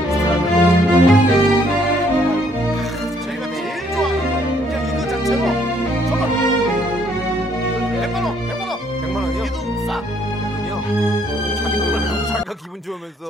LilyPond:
<<
  \new Staff \with { instrumentName = "Violin section" } { \time 3/4 \key bes \mixolydian \tempo 4 = 145 << { d'4 f'4 f'8 aes'8 | r2. | r4 f'''8 d'''8 c'''8 bes''8 | r2. |
r2. | r2. | r2 d'''4 | c'''2 bes''4 |
aes''2 aes'''4 | g'''2 f'''4 | } \\ { r2. | ees''16 g''16 bes''16 ees'''16 bes''16 g''16 ees''16 g''16 f''16 aes''16 c'''16 ees'''16 | f''16 bes''16 d'''16 f'''16 r2 | ees''2 f''4 |
ees''4 d''8 c''8 g''4 | f''8 f''4. ges''4 | ees''2 d''8 r8 | r2. |
r2. | r2. | } >> }
  \new Staff \with { instrumentName = "Violin section" } { \time 3/4 \key bes \mixolydian d''4 f''4 f''8 aes''8 | g''4 f''4 ees''4 | ees''4 d''4 ees''8 f''8 | g''4 f''8 d''8 ees''4 |
g''4 f''4 ees''4 | bes''4 aes''4 ges''4 | ges''4 f''4 d''4 | c''2 bes'4 |
aes'2 aes''4 | g''2 f''4 | }
  \new Staff \with { instrumentName = "Cello section" } { \time 3/4 \key bes \mixolydian d'4 f'4 f'8 aes'8 | g'4 f'4 ees'4 | ees'4 d'4 ees'8 f'8 | g'4 f'8 d'8 ees'4 |
g'4 f'4 ees'4 | bes'4 aes'4 ges'4 | ges'4 f'4. r8 | c2 bes,4 |
aes,2 aes4 | d,2. | }
  \new Staff \with { instrumentName = "Viola section" } { \time 3/4 \key bes \mixolydian << { f4 aes4 c'4 | bes4 d'4 c'4 | bes2~ bes8 r8 | r4 c'4 bes4~ |
bes2 c'4~ | c'4 f4 ges4 | bes2~ bes8 r8 | c'2 bes4 |
aes2 aes'4 | aes'2. | } \\ { r2. | r2. | r2. | r2. |
r2. | r2. | r2. | r2. |
r2. | d16 f16 aes16 bes16 aes16 f16 d16 f16 aes16 bes16 aes16 f16 | } >> }
  \new Staff \with { instrumentName = "Double bass section" } { \clef bass \time 3/4 \key bes \mixolydian d,4 f,4 f,8 aes,8 | g,,4 r4 aes,,4 | bes,,4 r2 | ees,2 d,4 |
c,2 bes,,4 | aes,,2 a,,4 | bes,,2 bes,,8 r8 | c,2 bes,,4 |
aes,,2 aes,4 | d,2. | }
>>